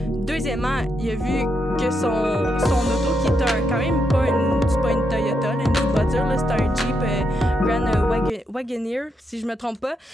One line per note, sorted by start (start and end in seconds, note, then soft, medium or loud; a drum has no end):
0.00 0.56 D#1 loud
0.00 0.04 D#3 loud
0.00 0.98 D#3 medium
0.00 0.07 A#3 medium
0.00 0.96 A#3 medium
0.00 0.10 F#4 loud
0.00 0.98 F#4 medium
0.00 1.00 D#5 medium
0.00 0.78 F#5 medium
0.00 0.57 A#5 loud
0.04 0.32 D#3 medium
0.04 0.33 A#3 medium
0.10 0.35 F#4 medium
0.35 0.99 D#3 medium
0.35 1.00 A#3 medium
0.41 1.01 F#4 medium
0.58 0.78 D#1 loud
0.58 1.00 A#5 medium
0.79 1.01 F#1 loud
0.79 1.00 F#5 medium
1.00 1.12 A#1 loud
1.00 2.64 F#3 medium
1.00 2.64 D#4 medium
1.00 2.64 A#4 medium
1.00 2.23 D#6 loud
1.10 1.20 F#1 loud
1.20 1.30 F#1 loud
1.20 2.43 F#5 medium
1.28 1.84 F#1 loud
1.28 1.65 F#3 medium
1.28 1.66 D#4 medium
1.34 1.68 A#4 medium
1.41 2.65 A#4 medium
1.70 1.97 F#3 medium
1.70 1.99 D#4 medium
1.75 2.00 F#4 loud
1.83 2.10 F#2 loud
2.01 2.37 F#3 medium
2.01 2.39 D#4 medium
2.06 2.33 F#1 loud
2.06 2.40 A#4 medium
2.24 2.65 D#6 medium
2.34 2.44 F#2 loud
2.42 2.65 F#1 loud
2.42 2.61 F#3 medium
2.42 2.62 D#4 medium
2.42 2.65 F#5 medium
2.47 2.64 A#4 medium
2.63 2.85 A#1 loud
2.63 5.93 C#3 medium
2.63 7.58 A#3 medium
2.63 5.93 C#4 medium
2.63 3.18 C#4 loud
2.63 3.17 C5 loud
2.63 3.88 A#5 loud
2.63 kick loud
2.63 crash loud
2.68 3.20 A#4 loud
2.86 3.26 A#1 loud
2.86 4.10 C#5 medium
3.07 4.31 C5 medium
3.25 3.70 A#1 loud
3.25 3.98 C#4 medium
3.25 3.97 C5 medium
3.25 kick medium
3.31 4.00 A#4 loud
3.48 clap loud
3.69 3.81 A#2 loud
3.79 3.89 A#1 loud
3.89 4.09 A#1 loud
3.89 4.30 A#5 medium
4.10 4.50 F2 loud
4.10 4.50 C#5 medium
4.10 kick loud
4.28 4.84 C#4 loud
4.28 4.82 C5 loud
4.28 5.54 A#5 loud
4.33 4.85 A#4 loud
4.51 4.62 A#1 loud
4.51 5.74 C#5 medium
4.62 5.22 A#1 loud
4.62 kick loud
4.72 5.97 C5 medium
4.90 5.28 C#4 medium
4.90 5.27 C5 medium
4.96 5.30 A#4 medium
5.32 5.87 C#4 medium
5.32 5.86 C5 medium
5.37 5.89 A#4 medium
5.55 5.95 A#5 medium
5.65 5.75 A#1 loud
5.65 kick medium
5.75 5.96 A#1 loud
5.75 5.96 C#5 medium
5.75 clap loud
5.94 6.16 D#1 loud
5.94 6.48 D#3 loud
5.94 7.60 D#3 medium
5.94 6.49 A#3 loud
5.94 7.60 F#4 medium
5.94 7.19 A#5 loud
5.94 kick loud
5.99 6.51 F#4 loud
6.17 6.57 D#1 loud
6.17 7.40 F#5 medium
6.37 7.62 D#5 medium
6.56 7.18 D#1 loud
6.56 7.28 D#3 medium
6.56 7.29 A#3 medium
6.56 kick medium
6.61 7.30 C4 loud
6.79 clap loud
7.20 7.40 D#1 loud
7.20 7.62 A#5 loud
7.41 7.64 F#1 loud
7.41 7.62 F#5 medium
7.41 kick loud
7.60 7.74 A#1 loud
7.60 8.30 D#3 medium
7.60 8.14 F#3 loud
7.60 8.30 D#4 medium
7.60 8.15 D#4 loud
7.60 8.30 A#4 medium
7.60 8.30 D#6 loud
7.65 8.16 A#4 loud
7.72 7.82 F#1 loud
7.83 7.93 F#1 loud
7.83 8.30 F#5 medium
7.93 8.30 F#1 loud
7.93 kick loud
8.03 8.30 A#4 medium
8.21 8.30 F#3 medium
8.21 8.30 D#4 medium